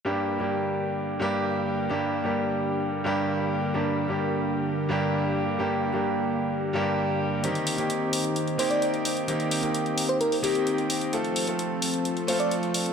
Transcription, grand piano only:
\new Staff \with { instrumentName = "Grand piano" } { \time 4/4 \key g \minor \tempo 4 = 130 <g, g bes d' g'>8. <g, g bes d' g'>4.~ <g, g bes d' g'>16 <g, g bes d' g'>4. | <g, g bes d' g'>8. <g, g bes d' g'>4.~ <g, g bes d' g'>16 <g, g bes d' g'>4. | <g, g bes d' g'>8. <g, g bes d' g'>4.~ <g, g bes d' g'>16 <g, g bes d' g'>4. | <g, g bes d' g'>8. <g, g bes d' g'>4.~ <g, g bes d' g'>16 <g, g bes d' g'>4. |
<ees bes c' ees' g'>8. <ees bes c' ees' g'>4.~ <ees bes c' ees' g'>16 <ees bes c' ees' g'>4. | <ees bes c' ees' g'>8. <ees bes c' ees' g'>4.~ <ees bes c' ees' g'>16 <ees bes c' ees' g'>4. | <a c' f' a'>8. <a c' f' a'>4.~ <a c' f' a'>16 <a c' f' a'>4. | }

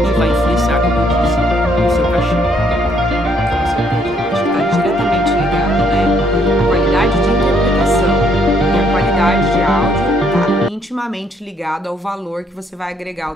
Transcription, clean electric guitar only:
\new Staff \with { instrumentName = "Clean electric guitar" } { \time 4/4 \key g \minor \tempo 4 = 112 r16 bes'16 d'16 d'16 d''16 r16 f'16 r16 bes'16 d'16 d'16 d''16 r16 f'16 r16 bes'16 | d'16 d'16 d''16 r16 f'16 r16 bes'16 d'16 d'16 d''16 bes'16 bes'16 d'16 d'16 f'16 g'16 | d''16 r16 f'16 r16 d'16 d'16 d'16 d''16 r16 f'16 r16 d'16 d'16 d'16 d''16 r16 | f'16 r16 d'16 d'16 d'16 d''16 r16 f'16 r16 d'16 d'16 d'16 d''16 r16 f'16 r16 |
d'16 d'16 d'16 d''16 r16 f'16 r16 d'16 d'16 d'16 d''16 r16 f'16 r16 d'16 d'16 | }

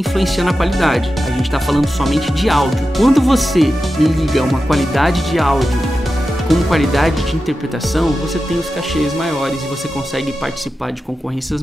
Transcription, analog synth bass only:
\new Staff \with { instrumentName = "Analog synth bass" } { \clef bass \time 4/4 \key fis \minor \tempo 4 = 135 r8 fis,,8 r16 fis,,16 fis,,8 r8 d,8 r8 d,8 | r8 cis,8 r16 cis,16 cis,8 r8 fis,,8 r8 fis,,8 | r8 d,8 r16 d,16 d,8 r8 d,8 r8 d,8 | r8 b,,8 r16 b,,16 b,,8 r8 b,,8 r8 b,,8 |
fis,,16 r4 r16 fis,,4. r4 | r1 | }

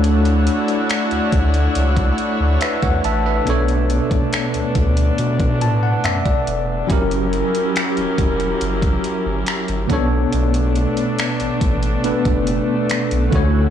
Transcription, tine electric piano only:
\new Staff \with { instrumentName = "Tine electric piano" } { \time 4/4 \key b \minor \tempo 4 = 70 << { r2. <b' e''>16 <cis'' fis''>16 <e'' a''>16 <b' e''>16~ | <b' e''>16 r2 r16 a''16 fis''16 e''16 d''8. | r1 | r1 | } \\ { <a d' e' fis' cis''>2.~ <a d' e' fis' cis''>8 r8 | <b, b d' a' cis''>1 | <fis cis' e' g' ais'>2.~ <fis cis' e' g' ais'>8 <b, b d' a' cis''>8~ | <b, b d' a' cis''>2 <b, b d' a' b'>4. <d a e' fis' cis''>8 | } >> }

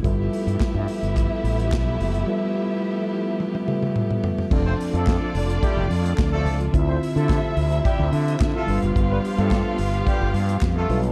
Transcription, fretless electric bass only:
\new Staff \with { instrumentName = "Fretless electric bass" } { \clef bass \time 4/4 \key g \mixolydian \tempo 4 = 108 g,,8 r16 g,16 r16 g,16 r16 g,,8 r16 a,,8 b,,8 fis,,8 | r1 | f,,8 r16 f,8 r16 f,,8 r16 f,,16 f,8 d,8 cis,8 | d,8 r16 d8 r16 d,8 r16 d,16 d8 d16 r16 g,,16 fis,,16 |
g,,8 r16 g,8 r16 g,,8 r16 g,,16 g,8 f,8 b,,8 | }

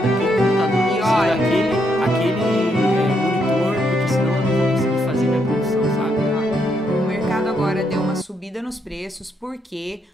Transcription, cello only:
\new Staff \with { instrumentName = "Cello" } { \time 4/4 \key c \lydian \tempo 4 = 88 g'16 a'16 g'8 fis'8 e'8 ees'8 g'8 e'16 ees'16 e'8 | fis'16 g'16 fis'8 e'8 d'8 c'16 d'16 e'8 c'8 b8 | a2. r4 | }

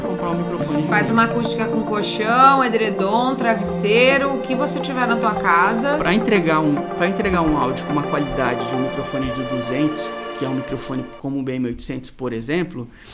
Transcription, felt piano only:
\new Staff \with { instrumentName = "Felt piano" } { \clef bass \time 4/4 \key bes \mixolydian \tempo 4 = 107 bes8 f8 d8 f8 r8 bes8 d'8 f'8 | f8 r8 g8 r8 f8 r8 g8 r8 | f8 r8 g8 r8 f8 r8 g8 r8 | f8 r8 f8 r8 f8 r8 f8 r8 |
r1 | }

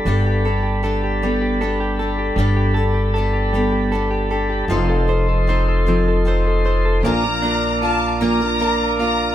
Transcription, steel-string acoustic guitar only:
\new Staff \with { instrumentName = "Steel-string acoustic guitar" } { \time 6/8 \key g \mixolydian \tempo 4. = 52 <g b d' g' a'>8 <d' g' a'>8 <b d' g' a'>8 <g b d' g' a'>8 <b d' g' a'>8 <d' g' a'>8 | <g b d' g' a'>8 <d' g' a'>8 <b d' g' a'>8 <g b d' g' a'>8 <b d' g' a'>8 <d' g' a'>8 | <f c' ees' a' c''>8 <ees' a' c''>8 <c' ees' a' c''>8 <f c' ees' a' c''>8 <c' ees' a' c''>8 <ees' a' c''>8 | \key bes \lydian <bes, f bes d' f' bes'>16 <bes f' bes'>16 <bes d' f' bes'>8 <bes d' f' bes'>8 <bes, f bes d' f' bes'>16 <bes d' f' bes'>16 <bes d' f' bes'>8 <bes d' f' bes'>8 | }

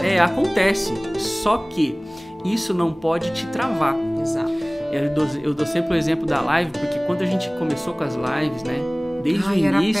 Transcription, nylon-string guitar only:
\new Staff \with { instrumentName = "Nylon-string guitar" } { \clef bass \time 2/4 \key a \minor \tempo 4 = 76 a,8 a8 e8 a8 | e,8 a8 e8 a8 | a,8 e8 a,8 e8 | d8 a8 d8 a8 |
b,8 f8 b,8 f8 | e8 e8 e8 e8 | }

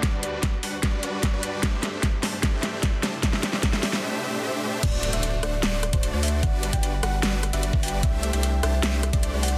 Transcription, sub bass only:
\new Staff \with { instrumentName = "Sub bass" } { \clef bass \time 4/4 \key g \major \tempo 4 = 150 r1 | r1 | r1 | d,,8. d,,8. d,,8 d,,8. d,,8 d,8. |
g,,8. g,,8. g,,8 g,,8. g,,8 g,,8. | c,8. c,8. c,8 c,8. c,8 c,8. | }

